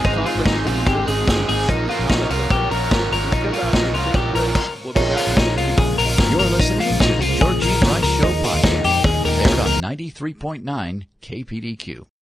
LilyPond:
<<
  \new Staff \with { instrumentName = "Reed electric piano" } { \time 4/4 \key bes \dorian \tempo 4 = 147 r1 | r1 | r1 | <f' aes' bes' des''>1~ |
<f' aes' bes' des''>1 | <ees' aes' bes' ees''>1 | }
  \new Staff \with { instrumentName = "String machine" } { \time 4/4 \key bes \dorian << { <aes' ees'' c'''>1 | <bes' f'' des'''>1~ | <bes' f'' des'''>2. r4 | <des f bes f'>1~ |
<des f bes f'>1 | <bes, ees ees' aes'>1 | } \\ { c''1 | des''1~ | des''2. r4 | aes1~ |
aes1~ | aes1 | } >> }
  \new Staff \with { instrumentName = "Clean electric guitar" } { \time 4/4 \key bes \dorian ees'8 f'8 ees'8 f'8 g'8 aes'4 aes'8 | ees'8 f'8 ees'8 f'8 g'8 bes'4 bes'8 | ees'8 f'8 ees'8 f'8 g'8 bes'4 r8 | ees'8 f'8 ees'8 f'8 aes'8 bes'4 bes'8 |
ees'8 f'8 ees'8 f'8 aes'8 bes'4 bes'8 | ees'8 f'8 ees'8 g'8 aes'8 bes'4 bes'8 | }
  \new Staff \with { instrumentName = "Overdriven electric guitar" } { \time 4/4 \key bes \dorian <aes, ees aes c' ees' aes'>8 <aes c' ees' aes'>4 <aes c' ees' aes'>4 <aes c' ees' aes'>8 <aes c' ees' aes'>8 <aes c' ees' aes'>8 | <bes, f des' f' bes'>8 <f des' f' bes'>4 <f des' f' bes'>4 <f des' f' bes'>8 <f des' f' bes'>8 <f des' f' bes'>8 | <bes, f des' f' bes'>8 <f des' f' bes'>4 <f des' f' bes'>4 <f des' f' bes'>8 r4 | r1 |
r1 | r1 | }
  \new Staff \with { instrumentName = "Fingered electric bass" } { \clef bass \time 4/4 \key bes \dorian aes,,8 r16 aes,,16 aes,,8 bes,,8 aes,,8 aes,,8 g,,8 aes,,8 | bes,,8 r16 bes,,16 bes,,8 c,8 bes,,8 bes,,8 aes,,8 aes,,8 | bes,,8 r16 bes,,16 bes,,8 c,8 bes,,8 bes,,8 r4 | bes,,8 r16 bes,,16 bes,,8 c,8 bes,,8 bes,,8 aes,,8 aes,,8 |
bes,,8 r16 bes,,16 bes,,8 c,8 bes,,8 bes,,8 aes,,8 des,8 | ees,8 r16 ees,16 ees,8 f,8 ees,8 ees,8 des,8 des,8 | }
  \new DrumStaff \with { instrumentName = "Drums" } \drummode { \time 4/4 <hh bd>8 hho8 <hh bd sn>8 hho8 <hh bd>8 hho8 <hh bd sn>8 hho8 | <hh bd>8 hho8 <hh bd sn>8 hho8 <hh bd>8 hho8 <hh bd sn>8 hho8 | <hh bd>8 hho8 <hh bd sn>8 hho8 <hh bd>8 hho8 <cymc bd>4 | <cymc bd>8 <hho hhp>8 <hho bd sn>8 <hho hhp>8 <hho hhp bd>8 <hho hhp>8 <hho hhp bd sn>8 <hho hhp>8 |
<hho hhp bd>8 <hho hhp>8 <hho hhp bd sn>8 <hho hhp>8 <hho hhp bd>8 <hho hhp>8 <hho hhp bd sn>8 <hho hhp>8 | <hho hhp bd>8 <hho hhp>8 <hho hhp bd sn>8 <hho hhp>8 <hho hhp bd>8 <hho hhp>8 <hho hhp bd sn>8 <hho hhp>8 | }
>>